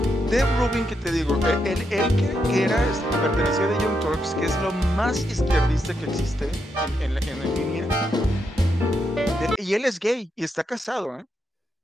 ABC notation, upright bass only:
X:1
M:4/4
L:1/8
Q:"Swing" 1/4=176
K:Gm
V:1 name="Upright bass" clef=bass
G,,,2 A,,,2 B,,,2 C,,2 | D,,2 F,,2 G,, z =B,,2 | C, z A,,2 G,,2 E,,2 | F,,2 C,, z D,,2 A,,,2 |
B,,,2 A,,,2 G,,,2 D,,2 | C,,2 D,,2 F,,2 A,,2 | G,, z F,,2 B,,,2 C,,2 |]